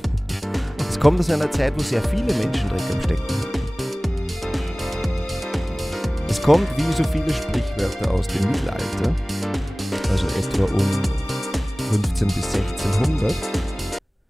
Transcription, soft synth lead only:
X:1
M:4/4
L:1/16
Q:"Swing 16ths" 1/4=120
K:Cdor
V:1 name="Soft synth lead"
z16 | d2 e2 f2 e2 c3 B3 G2 | G2 A4 c8 c2- | c2 d2 e2 f2 e4 d2 c2 |
B12 z4 | z16 | z16 |]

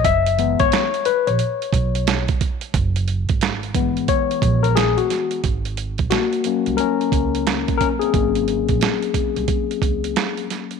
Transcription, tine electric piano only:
X:1
M:4/4
L:1/16
Q:"Swing 16ths" 1/4=89
K:Gblyd
V:1 name="Tine electric piano"
_f3 d3 _c d6 z3 | z8 d3 B A G3 | z4 [B,G]4 [DB]6 [DB] [CA]- | [CA]12- [CA]2 z2 |]
V:2 name="Tine electric piano"
z2 [_F,A,_C]2 z12 | z6 [_F,A,_C]8- [F,A,C]2 | z6 [G,B,D]8- [G,B,D]2 | [G,B,D]16 |]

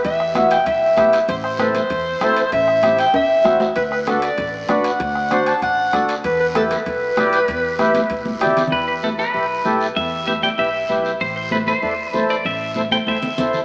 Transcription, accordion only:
X:1
M:4/4
L:1/8
Q:1/4=194
K:Em
V:1 name="Accordion"
z2 [B,EF] z3 [B,EG] z | z2 [CEA] z3 [CEA] z | z2 [CEG] z3 [CEF] z | z2 [DFA] z3 [DFB] z |
z2 [DFc] z3 [DFA] z | z2 [EGB] z3 [EGd] z | z2 [EGB] z3 [EGd] z | z2 [EGB] [EGB] [EGB] z [EGA] z |
z2 [EGB] [EGd] [EGB] z [EGB] z | z2 [EAc] [EAc] [EAd] z [EAc] z | z2 [EAc] [EAc] [EAc] z [EAc] z |]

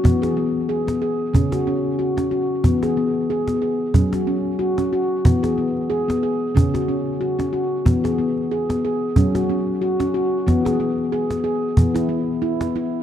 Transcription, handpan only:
X:1
M:4/4
L:1/16
Q:"Swing 16ths" 1/4=92
K:E
V:1 name="Handpan"
B, G B,2 G B, G2 C F C2 F C F2 | B, G B,2 G B, G2 C F C2 F C F2 | B, G B,2 G B, G2 C F C2 F C F2 | B, G B,2 G B, G2 C F C2 F C F2 |
B, G B,2 G B, G2 B, E B,2 E B, E2 |]
V:2 name="Handpan" clef=bass
E,8 C,8 | E,8 F,8 | E,8 C,8 | E,8 F,8 |
E,8 E,8 |]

